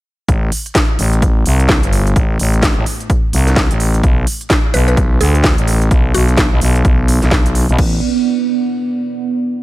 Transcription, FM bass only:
0.29 0.50 A1 loud
0.99 1.44 A1 loud
1.46 1.81 C2 loud
1.83 2.15 G1 loud
2.16 2.38 A1 loud
2.40 2.75 A1 loud
2.77 2.85 A1 loud
3.33 3.68 C2 loud
3.71 4.02 A1 medium
4.04 4.25 B1 loud
4.74 5.19 B1 loud
5.21 5.56 D2 loud
5.58 5.90 A1 loud
5.91 6.13 B1 loud
6.15 6.50 B1 loud
6.52 6.60 B1 loud
6.61 6.83 B1 loud
6.85 7.20 B1 loud
7.22 7.67 B1 loud
7.69 7.77 B1 loud
7.79 8.00 A1 loud

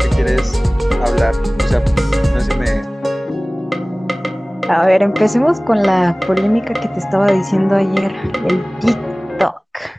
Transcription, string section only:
0.00 1.14 C#3 medium
0.00 1.16 A#3 medium
0.00 1.16 F#4 medium
1.18 3.28 C#3 medium
1.18 3.28 G#3 medium
1.18 3.28 C#4 medium
3.30 5.14 C3 medium
3.30 5.14 F#3 medium
3.30 5.14 D#4 medium
3.30 7.51 F5 medium
5.16 9.45 D#2 medium
5.16 9.45 C#3 medium
5.16 7.52 C4 medium
7.55 9.45 A#3 medium
7.55 9.45 F#4 medium
7.55 9.45 G#4 medium

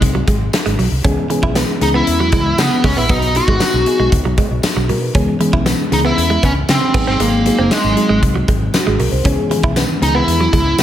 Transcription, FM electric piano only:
0.00 1.06 F#3 medium
0.00 1.04 G#3 medium
0.00 1.06 C4 medium
0.00 1.06 D#4 medium
0.00 1.05 G#4 medium
1.04 1.24 E3 medium
1.04 1.25 G#3 medium
1.04 1.25 B3 medium
1.04 1.25 C#4 medium
1.04 1.25 G#4 loud
1.29 1.70 E3 medium
1.29 1.70 G#3 medium
1.29 1.70 B3 medium
1.29 1.71 C#4 medium
1.29 1.71 G#4 loud
1.80 2.62 E3 medium
1.80 2.62 G#3 medium
1.80 2.62 B3 medium
1.80 2.62 C#4 medium
1.80 2.62 G#4 medium
3.09 3.30 B3 medium
3.09 3.30 D#4 medium
3.09 3.30 F#4 medium
3.35 3.75 B3 medium
3.35 3.76 D#4 medium
3.35 3.76 F#4 medium
3.86 4.67 B3 medium
3.86 4.67 D#4 medium
3.86 4.64 G#4 medium
4.77 4.89 F#4 medium
4.89 5.01 A#4 medium
5.02 5.26 B4 medium
5.14 5.34 E3 medium
5.14 5.34 G#3 medium
5.14 5.35 B3 medium
5.14 5.35 C#4 medium
5.14 5.35 G#4 loud
5.39 5.80 E3 medium
5.39 5.80 G#3 medium
5.39 5.81 B3 medium
5.39 5.81 C#4 medium
5.39 5.81 G#4 loud
5.91 6.72 E3 medium
5.91 6.72 G#3 medium
5.91 6.72 B3 medium
5.91 6.72 C#4 medium
5.91 6.72 G#4 medium
6.94 7.35 F#3 medium
6.94 7.35 G#3 medium
6.94 7.36 C4 medium
6.94 7.36 D#4 medium
6.94 7.36 G#4 medium
7.45 7.86 F#3 medium
7.45 7.86 G#3 medium
7.45 7.86 C4 medium
7.45 7.86 D#4 medium
7.45 7.87 G#4 medium
7.96 8.77 F#3 medium
7.96 8.77 G#3 medium
7.96 8.78 C4 medium
7.96 8.78 D#4 medium
7.96 8.74 G#4 medium
8.74 8.86 F#4 medium
8.87 8.99 G#4 medium
8.99 9.11 A#4 medium
9.11 9.36 C5 medium
9.23 9.44 E3 medium
9.23 9.45 G#3 medium
9.23 9.45 B3 medium
9.23 9.45 C#4 medium
9.23 9.45 G#4 loud
9.50 9.56 D#3 medium
9.50 9.91 G#3 medium
9.50 9.91 B3 medium
9.50 9.91 C#4 medium
9.50 9.91 G#4 loud
9.56 9.94 E3 medium
10.01 10.82 E3 medium
10.01 10.82 G#3 medium
10.01 10.82 B3 medium
10.01 10.82 C#4 medium
10.01 10.82 G#4 medium

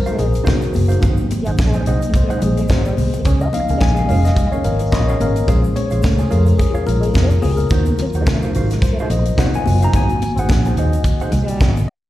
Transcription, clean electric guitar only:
0.06 0.17 D#4 medium
0.06 0.17 F#4 medium
0.06 0.17 C5 medium
0.06 0.18 F5 medium
0.18 muted clean electric guitar stroke soft
0.32 muted clean electric guitar stroke soft
0.44 0.64 D#4 medium
0.44 0.59 F#4 medium
0.44 0.59 C5 medium
0.44 0.58 F5 medium
0.59 muted clean electric guitar stroke soft
0.72 muted clean electric guitar stroke soft
0.88 0.99 D#4 medium
0.88 1.01 F#4 medium
0.88 1.01 C5 medium
0.88 1.01 F5 medium
1.01 1.23 D#4 medium
1.01 1.18 G#4 medium
1.01 1.17 C5 medium
1.01 1.17 F#5 medium
1.19 muted clean electric guitar stroke soft
1.31 muted clean electric guitar stroke soft
1.46 1.58 D#4 medium
1.46 1.58 G#4 soft
1.46 1.58 C5 soft
1.46 1.58 F#5 medium
1.74 1.86 D#4 soft
1.74 1.86 G#4 medium
1.74 1.86 C5 medium
1.74 1.86 G#5 medium
1.87 2.05 D#4 medium
1.87 2.02 G#4 medium
1.87 2.02 C5 loud
1.87 2.01 F#5 loud
2.02 muted clean electric guitar stroke soft
2.15 muted clean electric guitar stroke soft
2.30 2.41 D#4 medium
2.30 2.42 G#4 medium
2.30 2.41 C5 medium
2.30 2.42 F#5 medium
2.42 muted clean electric guitar stroke soft
2.58 muted clean electric guitar stroke soft
2.72 muted clean electric guitar stroke soft
2.86 muted clean electric guitar stroke soft
3.14 muted clean electric guitar stroke soft
3.26 3.44 C#4 medium
3.26 3.41 G#4 medium
3.26 3.41 A#4 medium
3.26 3.41 G#5 medium
3.42 muted clean electric guitar stroke soft
3.55 muted clean electric guitar stroke soft
3.71 3.80 C#4 medium
3.71 3.80 G#4 medium
3.71 3.81 A#4 medium
3.71 3.81 G#5 medium
3.99 4.08 C#4 soft
3.99 4.09 G#4 medium
3.99 4.09 A#4 medium
3.99 4.09 F5 medium
4.09 4.28 C#4 medium
4.09 4.26 G#4 medium
4.09 4.25 A#4 medium
4.09 4.25 F5 medium
4.26 muted clean electric guitar stroke soft
4.39 muted clean electric guitar stroke soft
4.52 4.64 C#4 medium
4.52 4.64 G#4 medium
4.52 4.65 A#4 medium
4.52 4.65 F5 medium
4.65 muted clean electric guitar stroke soft
4.80 muted clean electric guitar stroke soft
4.93 muted clean electric guitar stroke soft
5.10 5.19 C#4 medium
5.10 5.20 G#4 medium
5.10 5.20 A#4 medium
5.10 5.21 F5 medium
5.21 5.35 C#4 medium
5.21 5.36 G#4 medium
5.21 5.35 A#4 medium
5.21 5.35 F5 medium
5.36 muted clean electric guitar stroke soft
5.48 5.66 F4 medium
5.48 5.63 G#4 medium
5.48 5.63 C#5 loud
5.48 5.63 F5 loud
5.64 muted clean electric guitar stroke medium
5.76 muted clean electric guitar stroke soft
5.91 6.02 F4 soft
5.91 6.03 G#4 soft
5.91 6.03 C#5 medium
5.91 6.03 F5 medium
6.03 muted clean electric guitar stroke soft
6.19 6.29 F4 soft
6.19 6.29 G#4 medium
6.19 6.29 C#5 medium
6.19 6.31 G#5 medium
6.30 6.49 F4 medium
6.30 6.47 G#4 medium
6.30 6.46 C#5 medium
6.30 6.46 F5 medium
6.48 muted clean electric guitar stroke medium
6.60 muted clean electric guitar stroke soft
6.74 6.84 F4 medium
6.74 6.84 G#4 medium
6.74 6.85 C#5 loud
6.74 6.86 F5 medium
6.85 muted clean electric guitar stroke soft
7.02 muted clean electric guitar stroke soft
7.14 muted clean electric guitar stroke soft
7.29 muted clean electric guitar stroke soft
7.58 muted clean electric guitar stroke soft
7.71 7.90 D#4 medium
7.71 7.86 F#4 medium
7.71 7.86 C5 medium
7.71 7.85 F#5 loud
7.86 muted clean electric guitar stroke soft
7.98 muted clean electric guitar stroke soft
8.15 8.27 D#4 medium
8.15 8.27 F#4 medium
8.15 8.27 C5 medium
8.15 8.27 F#5 medium
8.43 8.54 D#4 medium
8.43 8.54 F#4 medium
8.43 8.54 C5 medium
8.43 8.55 F5 medium
8.56 8.73 D#4 medium
8.56 8.71 F#4 loud
8.56 8.71 C5 medium
8.56 8.70 F5 loud
8.71 muted clean electric guitar stroke soft
8.84 muted clean electric guitar stroke soft
9.00 9.11 D#4 medium
9.00 9.11 F#4 medium
9.00 9.11 C5 medium
9.00 9.12 F5 medium
9.12 muted clean electric guitar stroke soft
9.26 muted clean electric guitar stroke soft
9.38 9.56 D#4 medium
9.38 9.54 F#4 medium
9.38 9.54 C5 medium
9.38 9.53 F5 medium
9.54 muted clean electric guitar stroke medium
9.67 muted clean electric guitar stroke soft
9.82 9.92 D#4 medium
9.82 9.94 F#4 medium
9.82 9.94 C5 medium
9.82 9.94 F5 medium
9.94 10.12 D#4 medium
9.94 10.10 G#4 medium
9.94 10.09 C5 medium
9.94 10.09 F#5 loud
10.10 muted clean electric guitar stroke medium
10.22 muted clean electric guitar stroke soft
10.39 10.50 D#4 medium
10.39 10.50 G#4 medium
10.39 10.50 C5 medium
10.39 10.50 F#5 medium
10.66 10.76 D#4 medium
10.66 10.77 G#4 medium
10.66 10.77 C5 medium
10.66 10.77 G#5 medium
10.78 10.96 D#4 medium
10.78 10.94 G#4 medium
10.78 10.94 C5 medium
10.78 10.94 F#5 loud
10.95 muted clean electric guitar stroke medium
11.06 muted clean electric guitar stroke soft
11.21 11.32 D#4 medium
11.21 11.32 G#4 medium
11.21 11.33 C5 medium
11.21 11.33 F#5 loud
11.33 muted clean electric guitar stroke soft
11.49 muted clean electric guitar stroke soft
11.62 muted clean electric guitar stroke soft
11.77 muted clean electric guitar stroke soft

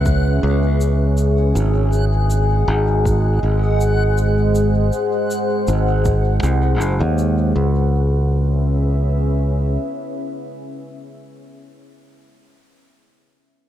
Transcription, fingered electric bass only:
0.00 0.40 C#2 medium
0.43 1.52 C#2 medium
1.55 2.65 G#1 medium
2.68 3.39 G#1 medium
3.43 4.90 G#1 medium
5.68 6.40 G#1 medium
6.43 6.81 C2 medium
6.81 7.02 F#1 medium
7.00 7.52 D#2 medium
7.56 9.77 C#2 medium

